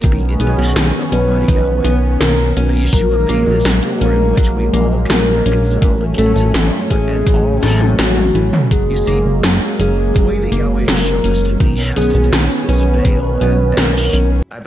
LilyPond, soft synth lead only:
\new Staff \with { instrumentName = "Soft synth lead" } { \time 4/4 \key fis \major \tempo 4 = 83 ais'8 gis'8 r8 b'4. ais'8 r8 | ais'4. ais'4. ais'4~ | ais'8 a'8 r8 gis'4. fis'8 r8 | gis'4. gis'4. ais'4~ |
ais'8 gis'8 r8 b'4. ais'8 r8 | }